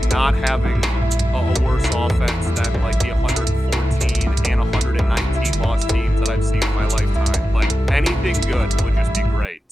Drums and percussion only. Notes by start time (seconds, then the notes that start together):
0.03 closed hi-hat
0.11 kick, closed hi-hat, mid tom
0.29 mid tom
0.47 closed hi-hat
0.57 mid tom
0.75 mid tom
0.83 snare, closed hi-hat
1.01 mid tom
1.11 shaker
1.19 closed hi-hat, mid tom
1.48 mid tom
1.56 kick, closed hi-hat
1.66 mid tom
1.84 snare
1.92 closed hi-hat, mid tom
2.10 kick, mid tom
2.28 snare, closed hi-hat
2.38 mid tom
2.40 mid tom
2.43 mid tom
2.46 mid tom
2.50 mid tom
2.52 mid tom
2.57 mid tom, shaker
2.64 closed hi-hat
2.74 kick
2.82 mid tom
2.93 closed hi-hat
3.00 kick, closed hi-hat, mid tom
3.29 snare, mid tom, shaker
3.36 closed hi-hat
3.47 closed hi-hat, mid tom
3.73 snare, closed hi-hat, mid tom
3.91 mid tom
4.01 kick, shaker
4.09 closed hi-hat
4.15 closed hi-hat
4.19 closed hi-hat, mid tom
4.37 closed hi-hat, mid tom
4.45 kick, closed hi-hat
4.55 mid tom
4.73 snare, mid tom
4.81 closed hi-hat
4.99 kick, mid tom
5.17 snare, closed hi-hat, mid tom
5.45 mid tom, shaker
5.53 closed hi-hat
5.63 kick, mid tom
5.82 closed hi-hat
5.89 kick, closed hi-hat, mid tom
6.07 mid tom
6.26 closed hi-hat
6.36 mid tom
6.54 mid tom
6.62 snare, closed hi-hat
6.80 mid tom
6.90 shaker
6.98 closed hi-hat, mid tom
7.26 closed hi-hat, mid tom
7.34 kick, closed hi-hat
7.44 mid tom
7.62 snare
7.70 closed hi-hat, mid tom
7.88 kick, mid tom
8.06 snare, closed hi-hat
8.17 mid tom
8.35 mid tom, shaker
8.43 closed hi-hat
8.53 kick
8.61 mid tom
8.71 closed hi-hat
8.79 kick, closed hi-hat, mid tom
9.07 mid tom
9.15 closed hi-hat
9.25 mid tom